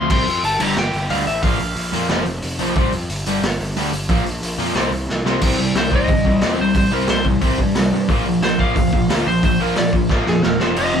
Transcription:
Already playing: C6
0.10 C2 C3 G3 C4 C6, kick, crash
0.26 F2, open hi-hat
0.43 G1 A5, open hi-hat
0.59 G1 G2 D3 G3 A#5, crash
0.76 G1 G5, snare
0.93 G1, open hi-hat
1.10 D2 G2 D3 G3 F5, open hi-hat
1.27 A1 E5, open hi-hat
1.43 A#1 A#2 F3 A#3 F5, kick, open hi-hat
1.59 A#1, open hi-hat
1.76 A#1, open hi-hat
1.93 F2 A#2 F3 A#3, open hi-hat
2.09 F1 F2 C3 F3, snare, open hi-hat
2.25 F1, open hi-hat
2.42 F1, open hi-hat
2.59 A#1 F2 C3 F3, open hi-hat
2.75 C2 C3 G3 C4, kick, open hi-hat
2.92 F2, open hi-hat
3.09 G1, open hi-hat
3.26 G1 G2 D3 G3, open hi-hat
3.42 G1, snare, open hi-hat
3.60 G1, open hi-hat
3.76 D2 G2 D3 G3, open hi-hat
3.92 G1, open hi-hat
4.09 A#1 A#2 F3 A#3, kick, open hi-hat
4.25 A#1, open hi-hat
4.42 A#1, open hi-hat
4.58 F2 A#2 F3 A#3, open hi-hat
4.75 C2 C3 G3 C4, snare, open hi-hat
4.91 C2, open hi-hat
5.09 C2, snare
5.25 C2 C3 G3 C4, snare
5.41 C2 C3 G3 C4, kick, crash
5.58 C2 C3 G3
5.74 C2 C3 G3 C5, snare, open hi-hat
5.91 C2 C3 G3 C4, kick
5.96 D#5
6.08 G1 C3 G3, kick, open hi-hat
6.25 C2 C3 G3, kick
6.41 E2 C3 G3 C4, snare, open hi-hat
6.59 C2 C3 G3 C5
6.74 C2 C3 G3 C5, kick, open hi-hat
6.92 C2 C3 G3 C4 A#4
7.07 C2 C3 G3 C5, snare, open hi-hat
7.25 C2 C3 G3, kick
7.41 C2 C3 G3 C4, kick, open hi-hat
7.58 G2 C3 G3, kick
7.75 C2 C3 G3, snare, open hi-hat
7.92 G2 C3 G3
8.09 A#1 A#2 F3 A#3, kick, open hi-hat
8.25 A#1 A#2 F3
8.41 A#1 A#2 F3 C5, snare, open hi-hat
8.58 A#1 A#2 F3 A#3 F5, kick
8.76 F1 A#2 F3, kick, open hi-hat
8.92 A#1 A#2 F3, kick
9.08 D2 A#2 F3 A#3, snare, open hi-hat
9.26 A#1 A#2 F3 C5
9.43 A#1 A#2 F3 C5, kick, open hi-hat
9.60 A#1 A#2 F3 A#3 A#4
9.76 A#1 A#2 F3 D5, snare, open hi-hat
9.93 A#1 A#2 F3, kick
10.09 A#1 A#2 F3 A#3, kick, snare
10.26 F2 A#2 F3 G#4, snare
10.42 E1 A#2 F3 A#4, snare
10.59 F1 F2 C3 F3 C5, snare
10.76 F1 F2 C3 F3 D#5, crash
10.94 F1 F2 C3

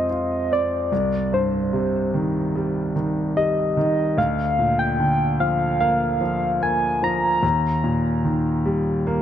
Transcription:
Already playing: F2 C3 G#3 C4 F4 D#5
0.10 F4
0.51 C4 D5
0.92 C2
1.33 G2 C5
1.73 C3
2.14 D#3
2.56 G3
2.96 D#3
3.37 G3 D#5
3.77 D#3
4.18 D2 F5
4.59 A#2
4.79 G5
5.00 D3
5.40 F3 F5
5.80 A#3 F5
6.21 F3
6.61 A#3 G#5
7.03 F3 A#5
7.43 D#2
7.84 A#2
8.25 D#3
8.66 G3
9.07 A#3

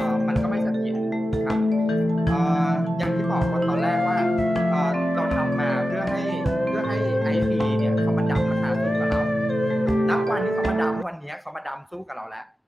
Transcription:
Already playing: C3 A3 E4 A4 C5 D5
0.00 A3
0.19 G5, cajon slap
0.36 D5, cajon bass
0.57 A3
0.74 A4, cajon slap
0.95 G5
1.12 A3
1.33 A4, cajon bass
1.50 A3 A5, cajon slap
1.72 D5
1.89 E3 A4
2.09 A5
2.27 F3 A3 E4, cajon bass
2.47 G5
2.65 E5
2.86 A5
3.03 E4 C5, cajon slap
3.24 D6, cajon slap
3.41 A5, cajon bass
3.62 E4
3.79 D5 F5, cajon slap
4.00 D6
4.17 F4 E5
4.38 E5, cajon bass
4.55 F3 D6, cajon slap
4.77 A5
4.93 C4 D5 E5
5.15 E6
5.31 C3 G3 C4 E4, cajon bass, cajon slap
5.52 D5
5.70 C5
5.90 E5, cajon slap
6.07 C4, cajon slap
6.29 A5
6.39 D5
6.45 B4 E5, cajon bass
6.56 C5
6.67 C4
6.84 A2 C3 A3 A4
7.05 G5
7.22 A3
7.42 A4, cajon bass
7.59 A2 A5, cajon slap
7.79 D5
7.97 E3 A4
8.18 A5
8.35 C3 A3 E4 C5, cajon bass
8.57 G5
8.75 D5 E5
8.95 A4
9.12 D5, cajon bass, cajon slap
9.49 A4 C5
9.70 A3
9.87 A3 G4, cajon bass, cajon slap
10.09 C6
10.24 A4 D5, cajon slap
10.63 A3 E5, cajon bass, cajon slap
10.84 G5

